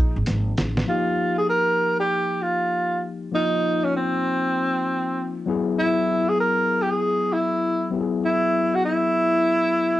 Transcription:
0.00 0.12 A#1 loud
0.00 0.83 F3 medium
0.00 0.84 A#3 medium
0.00 0.23 D#4 medium
0.00 0.84 D#4 medium
0.00 0.85 G#4 medium
0.16 0.25 G#1 medium
0.26 0.51 G#1 medium
0.26 snare medium
0.26 closed hi-hat medium
0.57 0.82 A1 medium
0.57 snare medium
0.57 closed hi-hat soft
0.57 shaker soft
0.77 snare medium
0.86 3.28 F3 medium
0.86 3.29 A#3 medium
0.86 3.29 D#4 medium
0.86 1.35 F4 medium
0.86 3.30 G4 medium
1.38 1.49 G#4 medium
1.49 1.96 A#4 loud
2.00 2.43 G4 loud
2.42 3.03 F4 medium
3.31 5.43 F3 medium
3.31 5.43 A#3 medium
3.31 5.44 D#4 medium
3.31 3.86 D#4 loud
3.31 5.44 F4 medium
3.84 3.95 C#4 medium
3.96 5.44 C4 medium
5.46 7.88 F#3 medium
5.46 7.88 B3 medium
5.46 7.89 E4 medium
5.46 7.89 G#4 medium
5.79 6.30 E4 medium
6.29 6.40 G#4 loud
6.40 6.84 A#4 loud
6.82 6.92 G4 medium
6.91 7.34 G#4 medium
7.33 7.93 E4 medium
7.90 9.99 F#3 medium
7.90 9.99 B3 medium
7.90 9.99 E4 medium
7.90 8.01 G4 medium
8.01 9.99 G#4 medium
8.25 8.76 E4 medium
8.75 8.84 F#4 loud
8.85 9.99 E4 loud

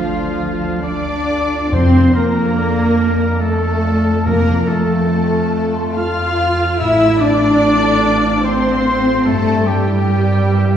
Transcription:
0.00 1.69 D2 medium
0.00 1.76 D3 medium
0.00 0.83 F3 medium
0.00 3.05 A3 medium
0.00 1.93 D4 medium
0.00 0.83 F4 medium
0.00 0.83 F4 loud
0.00 1.50 F4 medium
0.00 1.28 A4 medium
0.00 0.32 F5 medium
0.00 0.83 F5 loud
0.00 0.57 A5 soft
0.07 1.07 D5 medium
0.34 0.82 F5 medium
0.59 2.98 A5 medium
0.83 1.72 D4 medium
0.83 1.73 D4 medium
0.83 1.73 D4 loud
0.83 1.74 D5 loud
0.83 1.71 D5 loud
0.83 2.77 F5 medium
0.83 1.73 D6 loud
1.08 2.57 D5 medium
1.30 2.35 A4 medium
1.52 2.15 F4 medium
1.72 2.95 F2 loud
1.72 6.76 F2 medium
1.72 4.25 F3 medium
1.72 2.14 C4 medium
1.72 2.14 C4 loud
1.72 2.16 C5 medium
1.72 2.15 C5 loud
1.72 2.15 C6 loud
1.94 4.30 D4 medium
2.15 3.41 A#3 loud
2.15 3.42 A#3 medium
2.15 4.66 F4 medium
2.15 3.42 A#4 medium
2.15 3.42 A#4 loud
2.15 3.42 A#5 loud
2.37 4.04 A4 medium
2.58 3.83 D5 medium
2.78 3.61 F5 medium
2.99 3.40 A5 medium
3.21 4.30 D6 medium
3.41 4.26 A3 medium
3.41 4.26 A3 loud
3.41 4.26 A3 medium
3.41 4.25 A4 medium
3.41 4.26 A4 loud
3.41 5.51 A5 medium
3.41 4.27 A5 loud
3.62 5.29 F5 medium
3.84 4.30 D5 medium
4.06 4.87 A4 medium
4.26 5.49 F2 loud
4.26 8.16 F3 medium
4.26 4.67 A#3 medium
4.26 4.67 A#3 loud
4.26 4.69 A#4 medium
4.26 4.68 A#4 loud
4.26 4.68 A#5 loud
4.47 7.19 C4 medium
4.68 5.97 A3 loud
4.68 5.97 A3 medium
4.68 5.98 A3 medium
4.68 7.40 F4 medium
4.68 5.69 A4 medium
4.68 5.98 A4 loud
4.68 5.98 A5 loud
4.88 6.58 A4 medium
5.09 6.38 C5 medium
5.30 6.17 F5 medium
5.52 5.96 A5 medium
5.75 9.65 C6 medium
5.97 6.79 F4 loud
5.97 6.80 F4 loud
5.97 6.79 F5 loud
5.97 6.80 F5 loud
5.97 8.22 A5 medium
5.97 6.78 F6 loud
6.40 7.81 C5 medium
6.59 7.61 A4 medium
6.79 9.26 A1 loud
6.79 9.30 A2 medium
6.79 7.20 E4 loud
6.79 7.21 E4 loud
6.79 7.20 E4 loud
6.79 7.22 E5 loud
6.79 7.20 E5 loud
6.79 7.21 E6 loud
7.00 9.30 A3 medium
7.20 9.66 C4 medium
7.20 8.44 D4 loud
7.20 8.45 D4 loud
7.20 8.44 D5 loud
7.20 8.45 D5 loud
7.20 8.45 D6 loud
7.41 9.04 F4 medium
7.62 8.84 A4 medium
7.83 8.63 C5 medium
8.03 8.43 F5 medium
8.23 9.29 A5 medium
8.44 9.26 C4 loud
8.44 9.09 C4 medium
8.44 9.25 C4 loud
8.44 9.27 C5 loud
8.44 9.26 C5 loud
8.44 9.29 F5 medium
8.44 9.27 C6 loud
8.64 10.30 C5 medium
8.85 9.29 A4 medium
9.06 9.30 F4 medium
9.26 10.76 G2 loud
9.26 10.76 G2 medium
9.26 9.66 A3 loud
9.26 9.67 A3 loud
9.26 9.68 A4 medium
9.26 9.67 A4 loud
9.26 9.67 A5 loud
9.47 10.76 G3 medium
9.67 10.76 G3 medium
9.67 10.76 G3 loud
9.67 10.76 G3 medium
9.67 10.76 C4 medium
9.67 10.76 G4 medium
9.67 10.76 G4 loud
9.67 10.76 G5 loud
9.87 10.76 E4 medium
10.08 10.76 A#4 medium
10.32 10.76 C5 medium
10.55 10.76 E5 medium

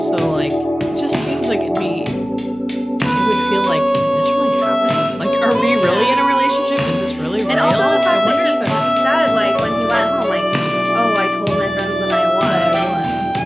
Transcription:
0.00 0.15 B1 medium
0.00 2.03 D4 medium
0.00 2.02 E4 medium
0.00 2.02 F#4 medium
0.00 2.03 G#4 medium
0.18 1.08 E1 medium
0.18 kick loud
0.18 closed hi-hat medium
0.50 closed hi-hat medium
0.81 kick medium
0.81 closed hi-hat soft
1.12 1.76 E1 medium
1.12 snare loud
1.12 closed hi-hat medium
1.44 closed hi-hat medium
1.75 2.05 G#1 medium
1.75 closed hi-hat medium
2.06 2.96 A1 medium
2.06 5.79 G3 medium
2.06 5.80 B3 medium
2.06 5.80 C#4 medium
2.06 5.80 A4 medium
2.06 kick medium
2.06 closed hi-hat medium
2.38 closed hi-hat medium
2.69 closed hi-hat medium
3.00 3.91 E2 medium
3.00 snare medium
3.00 closed hi-hat medium
3.06 3.69 B4 medium
3.32 closed hi-hat medium
3.64 4.65 C#5 loud
3.64 closed hi-hat medium
3.95 4.85 A1 medium
3.95 kick loud
3.95 closed hi-hat medium
4.26 closed hi-hat soft
4.58 closed hi-hat medium
4.63 4.92 E5 medium
4.89 5.48 A1 medium
4.89 snare loud
4.89 closed hi-hat medium
4.93 5.06 E5 medium
5.21 closed hi-hat medium
5.25 5.52 C#5 medium
5.51 5.81 A1 medium
5.51 5.99 C#5 loud
5.51 closed hi-hat medium
5.83 6.73 A1 medium
5.83 6.16 B3 medium
5.83 6.15 D4 medium
5.83 6.16 G#4 medium
5.83 6.15 A#4 medium
5.83 kick medium
5.83 closed hi-hat medium
5.99 6.20 B4 loud
6.14 9.57 B3 medium
6.14 9.57 C#4 medium
6.14 9.57 G4 medium
6.14 9.57 A4 medium
6.14 closed hi-hat medium
6.20 6.52 B4 medium
6.45 closed hi-hat medium
6.50 7.11 C#5 medium
6.77 7.67 E2 medium
6.77 snare loud
6.77 closed hi-hat medium
7.08 closed hi-hat medium
7.39 closed hi-hat medium
7.46 8.64 E5 medium
7.70 8.61 A1 medium
7.70 kick loud
7.70 closed hi-hat medium
8.03 closed hi-hat medium
8.33 closed hi-hat medium
8.65 9.24 A1 medium
8.65 snare loud
8.65 closed hi-hat medium
8.70 8.77 A4 medium
8.70 8.78 C#5 medium
8.70 9.57 E5 medium
8.96 closed hi-hat medium
9.27 9.56 A1 medium
9.27 closed hi-hat medium
9.56 10.49 E1 medium
9.56 13.32 F#3 medium
9.56 13.32 D4 medium
9.56 13.32 E4 medium
9.56 13.31 G#4 medium
9.56 9.65 C#5 medium
9.56 kick loud
9.56 closed hi-hat medium
9.63 9.93 D5 medium
9.90 10.01 A4 medium
9.90 10.00 C#5 medium
9.90 10.21 E5 medium
9.90 closed hi-hat medium
10.22 11.44 D5 medium
10.22 closed hi-hat medium
10.52 11.43 B1 medium
10.52 snare loud
10.52 closed hi-hat medium
10.85 closed hi-hat medium
11.16 closed hi-hat medium
11.47 12.37 E1 medium
11.47 12.08 D5 medium
11.47 kick medium
11.47 closed hi-hat medium
11.79 closed hi-hat medium
12.10 12.70 E5 medium
12.10 closed hi-hat medium
12.40 13.00 E1 medium
12.40 snare loud
12.40 closed hi-hat medium
12.73 12.82 D5 medium
12.73 12.83 E5 medium
12.73 13.40 G5 loud
12.73 closed hi-hat medium
13.04 13.33 E1 medium
13.04 snare soft
13.04 closed hi-hat medium
13.35 13.45 E1 medium
13.35 13.45 F#3 medium
13.35 13.45 D4 medium
13.35 13.45 E4 medium
13.35 13.45 G#4 medium
13.35 kick medium
13.35 closed hi-hat medium
13.39 13.45 G#5 loud

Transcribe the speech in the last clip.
So like it just seems like it'd be it would feel like, did this really happen? Like, are we really Yeah. in a relationship? Is this really real? and also the fact that he that, said like when he went home, like, oh, I told my friends and I won. that I won.